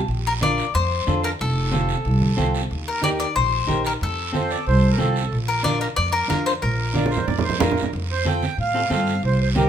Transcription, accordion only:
0, 0, Header, 1, 2, 480
1, 0, Start_track
1, 0, Key_signature, -2, "major"
1, 0, Tempo, 326797
1, 125, Time_signature, 4, 2, 24, 8
1, 14228, End_track
2, 0, Start_track
2, 0, Title_t, "Accordion"
2, 0, Program_c, 0, 21
2, 6381, Note_on_c, 0, 72, 86
2, 6616, Note_on_c, 0, 74, 98
2, 6623, Note_off_c, 0, 72, 0
2, 6837, Note_off_c, 0, 74, 0
2, 6872, Note_on_c, 0, 72, 100
2, 7197, Note_off_c, 0, 72, 0
2, 7215, Note_on_c, 0, 70, 70
2, 7324, Note_off_c, 0, 70, 0
2, 7338, Note_on_c, 0, 69, 70
2, 7892, Note_off_c, 0, 69, 0
2, 10192, Note_on_c, 0, 74, 98
2, 10429, Note_on_c, 0, 72, 81
2, 10448, Note_off_c, 0, 74, 0
2, 10661, Note_off_c, 0, 72, 0
2, 10672, Note_on_c, 0, 74, 89
2, 10919, Note_on_c, 0, 72, 82
2, 10927, Note_off_c, 0, 74, 0
2, 11146, Note_off_c, 0, 72, 0
2, 11173, Note_on_c, 0, 70, 64
2, 11617, Note_off_c, 0, 70, 0
2, 11914, Note_on_c, 0, 72, 84
2, 12147, Note_off_c, 0, 72, 0
2, 12161, Note_on_c, 0, 79, 86
2, 12591, Note_off_c, 0, 79, 0
2, 12643, Note_on_c, 0, 77, 96
2, 13086, Note_off_c, 0, 77, 0
2, 13108, Note_on_c, 0, 77, 88
2, 13542, Note_off_c, 0, 77, 0
2, 13601, Note_on_c, 0, 72, 82
2, 13804, Note_off_c, 0, 72, 0
2, 13826, Note_on_c, 0, 72, 77
2, 13929, Note_off_c, 0, 72, 0
2, 14067, Note_on_c, 0, 70, 89
2, 14228, Note_off_c, 0, 70, 0
2, 14228, End_track
0, 0, End_of_file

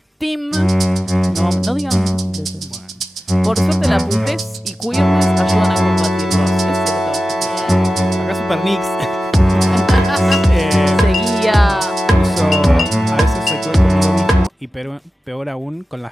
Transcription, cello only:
0, 0, Header, 1, 2, 480
1, 0, Start_track
1, 0, Key_signature, 3, "minor"
1, 0, Tempo, 550459
1, 463, Time_signature, 4, 2, 24, 8
1, 12614, End_track
2, 0, Start_track
2, 0, Title_t, "Cello"
2, 0, Program_c, 0, 42
2, 466, Note_on_c, 0, 42, 76
2, 910, Note_off_c, 0, 42, 0
2, 944, Note_on_c, 0, 42, 72
2, 1140, Note_off_c, 0, 42, 0
2, 1183, Note_on_c, 0, 42, 67
2, 1290, Note_off_c, 0, 42, 0
2, 1664, Note_on_c, 0, 42, 74
2, 1770, Note_off_c, 0, 42, 0
2, 2863, Note_on_c, 0, 42, 77
2, 3060, Note_off_c, 0, 42, 0
2, 3105, Note_on_c, 0, 42, 69
2, 3211, Note_off_c, 0, 42, 0
2, 3344, Note_on_c, 0, 40, 76
2, 3540, Note_off_c, 0, 40, 0
2, 3582, Note_on_c, 0, 45, 71
2, 3689, Note_off_c, 0, 45, 0
2, 4302, Note_on_c, 0, 42, 81
2, 4748, Note_off_c, 0, 42, 0
2, 4785, Note_on_c, 0, 42, 80
2, 4981, Note_off_c, 0, 42, 0
2, 5026, Note_on_c, 0, 42, 75
2, 5131, Note_off_c, 0, 42, 0
2, 5506, Note_on_c, 0, 42, 79
2, 5611, Note_off_c, 0, 42, 0
2, 6703, Note_on_c, 0, 42, 89
2, 6900, Note_off_c, 0, 42, 0
2, 6944, Note_on_c, 0, 42, 67
2, 7050, Note_off_c, 0, 42, 0
2, 8141, Note_on_c, 0, 42, 92
2, 8587, Note_off_c, 0, 42, 0
2, 8622, Note_on_c, 0, 42, 79
2, 8819, Note_off_c, 0, 42, 0
2, 8860, Note_on_c, 0, 42, 72
2, 8969, Note_off_c, 0, 42, 0
2, 9341, Note_on_c, 0, 42, 80
2, 9449, Note_off_c, 0, 42, 0
2, 10542, Note_on_c, 0, 42, 90
2, 10739, Note_off_c, 0, 42, 0
2, 10784, Note_on_c, 0, 42, 75
2, 10891, Note_off_c, 0, 42, 0
2, 11022, Note_on_c, 0, 40, 86
2, 11219, Note_off_c, 0, 40, 0
2, 11260, Note_on_c, 0, 45, 69
2, 11368, Note_off_c, 0, 45, 0
2, 11981, Note_on_c, 0, 42, 86
2, 12427, Note_off_c, 0, 42, 0
2, 12462, Note_on_c, 0, 42, 81
2, 12614, Note_off_c, 0, 42, 0
2, 12614, End_track
0, 0, End_of_file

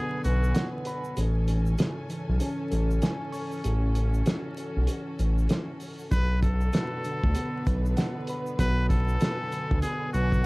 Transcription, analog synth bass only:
0, 0, Header, 1, 2, 480
1, 0, Start_track
1, 0, Tempo, 618557
1, 907, Time_signature, 4, 2, 24, 8
1, 8116, End_track
2, 0, Start_track
2, 0, Title_t, "Analog synth bass"
2, 0, Program_c, 0, 38
2, 194, Note_on_c, 0, 35, 93
2, 407, Note_off_c, 0, 35, 0
2, 914, Note_on_c, 0, 33, 117
2, 1359, Note_off_c, 0, 33, 0
2, 1779, Note_on_c, 0, 35, 92
2, 1860, Note_off_c, 0, 35, 0
2, 2112, Note_on_c, 0, 33, 94
2, 2326, Note_off_c, 0, 33, 0
2, 2830, Note_on_c, 0, 33, 106
2, 3278, Note_off_c, 0, 33, 0
2, 3700, Note_on_c, 0, 35, 89
2, 3781, Note_off_c, 0, 35, 0
2, 4031, Note_on_c, 0, 33, 93
2, 4246, Note_off_c, 0, 33, 0
2, 4749, Note_on_c, 0, 35, 115
2, 5197, Note_off_c, 0, 35, 0
2, 5618, Note_on_c, 0, 38, 91
2, 5700, Note_off_c, 0, 38, 0
2, 5953, Note_on_c, 0, 35, 101
2, 6167, Note_off_c, 0, 35, 0
2, 6669, Note_on_c, 0, 35, 112
2, 7117, Note_off_c, 0, 35, 0
2, 7538, Note_on_c, 0, 38, 90
2, 7620, Note_off_c, 0, 38, 0
2, 7872, Note_on_c, 0, 35, 91
2, 8086, Note_off_c, 0, 35, 0
2, 8116, End_track
0, 0, End_of_file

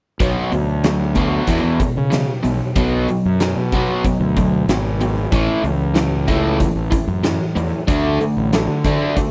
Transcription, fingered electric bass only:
0, 0, Header, 1, 2, 480
1, 0, Start_track
1, 0, Tempo, 639659
1, 158, Time_signature, 4, 2, 24, 8
1, 6982, End_track
2, 0, Start_track
2, 0, Title_t, "Fingered electric bass"
2, 0, Program_c, 0, 33
2, 151, Note_on_c, 0, 35, 86
2, 261, Note_off_c, 0, 35, 0
2, 391, Note_on_c, 0, 38, 83
2, 1039, Note_off_c, 0, 38, 0
2, 1110, Note_on_c, 0, 40, 87
2, 1221, Note_off_c, 0, 40, 0
2, 1227, Note_on_c, 0, 40, 76
2, 1339, Note_off_c, 0, 40, 0
2, 1480, Note_on_c, 0, 49, 85
2, 1694, Note_off_c, 0, 49, 0
2, 1835, Note_on_c, 0, 35, 90
2, 1944, Note_off_c, 0, 35, 0
2, 2073, Note_on_c, 0, 35, 91
2, 2290, Note_off_c, 0, 35, 0
2, 2442, Note_on_c, 0, 42, 79
2, 2655, Note_off_c, 0, 42, 0
2, 2674, Note_on_c, 0, 47, 68
2, 2891, Note_off_c, 0, 47, 0
2, 3149, Note_on_c, 0, 38, 74
2, 3475, Note_off_c, 0, 38, 0
2, 3511, Note_on_c, 0, 32, 88
2, 3943, Note_off_c, 0, 32, 0
2, 3995, Note_on_c, 0, 33, 87
2, 4104, Note_off_c, 0, 33, 0
2, 4230, Note_on_c, 0, 37, 84
2, 4985, Note_off_c, 0, 37, 0
2, 5069, Note_on_c, 0, 33, 78
2, 5180, Note_off_c, 0, 33, 0
2, 5309, Note_on_c, 0, 42, 95
2, 5528, Note_off_c, 0, 42, 0
2, 5674, Note_on_c, 0, 40, 90
2, 5783, Note_off_c, 0, 40, 0
2, 5917, Note_on_c, 0, 38, 92
2, 6133, Note_off_c, 0, 38, 0
2, 6277, Note_on_c, 0, 33, 79
2, 6493, Note_off_c, 0, 33, 0
2, 6512, Note_on_c, 0, 50, 69
2, 6730, Note_off_c, 0, 50, 0
2, 6982, End_track
0, 0, End_of_file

